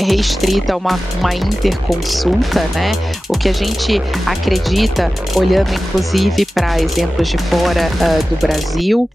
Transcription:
0.10 kick, closed hi-hat
0.20 snare
0.30 F1, closed hi-hat
0.40 closed hi-hat
0.43 closed hi-hat
0.47 F1, closed hi-hat
0.50 closed hi-hat
0.91 F1, snare, closed hi-hat
1.01 F1
1.11 closed hi-hat
1.21 F1, kick
1.31 closed hi-hat
1.42 kick
1.52 F1, open hi-hat
1.62 closed hi-hat
1.72 C2, kick, closed hi-hat
1.92 G1, closed hi-hat
2.02 closed hi-hat
2.06 closed hi-hat
2.09 closed hi-hat
2.12 C2, closed hi-hat
2.33 C2, kick
2.43 snare
2.53 snare, closed hi-hat
2.73 E2, closed hi-hat
2.93 closed hi-hat
3.14 open hi-hat
3.24 closed hi-hat
3.34 kick, closed hi-hat
3.44 snare
3.54 C2, closed hi-hat
3.65 closed hi-hat
3.68 closed hi-hat
3.71 C2, closed hi-hat
3.75 closed hi-hat
3.95 C2
4.15 snare, closed hi-hat
4.35 E2, closed hi-hat
4.46 kick
4.56 closed hi-hat
4.66 kick
4.76 G2, open hi-hat
4.86 C2, closed hi-hat
4.96 C2, kick, closed hi-hat
5.16 G1, closed hi-hat
5.27 closed hi-hat
5.30 closed hi-hat
5.33 C2, closed hi-hat
5.37 closed hi-hat
5.57 C2, kick
5.67 snare
5.77 snare, closed hi-hat
5.98 E2, closed hi-hat
6.18 closed hi-hat
6.38 open hi-hat
6.48 closed hi-hat
6.58 kick, closed hi-hat
6.69 snare
6.79 C2, closed hi-hat
6.89 closed hi-hat
6.92 closed hi-hat
6.96 closed hi-hat
6.99 C2, closed hi-hat
7.19 A#1, kick
7.29 G1
7.39 snare, closed hi-hat
7.50 C2, snare
7.60 closed hi-hat
7.66 kick, snare
7.80 snare, closed hi-hat
7.90 kick, snare
8.00 open hi-hat
8.07 E2, snare, closed hi-hat
8.20 F1, kick, closed hi-hat
8.41 C2, closed hi-hat
8.51 closed hi-hat
8.54 closed hi-hat
8.58 F1, closed hi-hat
8.61 closed hi-hat

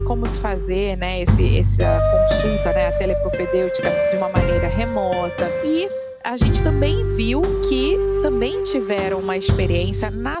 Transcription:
Already playing: G1 G4
0.25 riq, darbuka tek, frame drum
0.77 riq, darbuka ka
1.27 G1, riq, darbuka dum, frame drum
1.80 D#5
2.30 D5, riq, darbuka tek, frame drum
2.39 D#5
2.45 D5
2.82 riq
3.33 C5
3.79 C5
3.83 D5, riq, darbuka tek, frame drum
4.35 F1 C5, riq, darbuka dum, frame drum
4.42 A#4
4.48 C5
4.87 riq, darbuka ka
5.12 D5
5.38 C5, riq, darbuka tek, frame drum
5.90 riq, darbuka ka
6.40 G1 G4, riq, frame drum, darbuka dum
6.48 F4
6.55 G4
6.93 riq, darbuka ka
7.43 riq, darbuka tek, frame drum
8.98 riq, darbuka tek, frame drum
9.48 G1, riq, darbuka dum, frame drum
10.01 riq, darbuka ka

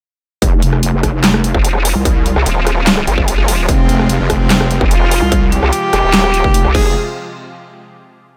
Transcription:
0.42 F1 C3 F3 G#3 F4, kick, closed hi-hat
0.62 F1, closed hi-hat
0.73 cross-stick
0.83 F1, closed hi-hat
0.93 F1
1.03 kick, cross-stick, closed hi-hat
1.24 snare, clap, closed hi-hat
1.34 cross-stick
1.44 closed hi-hat
1.55 F1, kick
1.65 closed hi-hat
1.75 cross-stick
1.85 open hi-hat
1.95 C2
2.05 kick, closed hi-hat
2.26 closed hi-hat
2.36 C2, cross-stick
2.46 D#1, closed hi-hat
2.67 cross-stick, closed hi-hat
2.87 snare, clap, closed hi-hat
2.97 cross-stick
3.07 G1, closed hi-hat
3.18 kick
3.28 closed hi-hat
3.38 cross-stick
3.48 open hi-hat
3.69 F1 C4, kick, closed hi-hat
3.89 F1, closed hi-hat
3.99 cross-stick
4.09 F1, closed hi-hat
4.20 F1
4.30 C4, kick, cross-stick, closed hi-hat
4.50 snare, clap, closed hi-hat
4.61 cross-stick
4.71 closed hi-hat
4.81 F1, kick
4.91 F4, closed hi-hat
5.01 cross-stick
5.11 open hi-hat
5.22 C2
5.32 kick, closed hi-hat
5.52 G4, closed hi-hat
5.63 C2, cross-stick
5.73 closed hi-hat
5.93 F1, cross-stick, closed hi-hat
6.03 D#1
6.13 snare, clap, closed hi-hat
6.24 cross-stick
6.34 closed hi-hat
6.44 F1, kick
6.54 closed hi-hat
6.65 C2, cross-stick
6.75 F1 C3 F3 G#3 F4 G#4, kick, crash

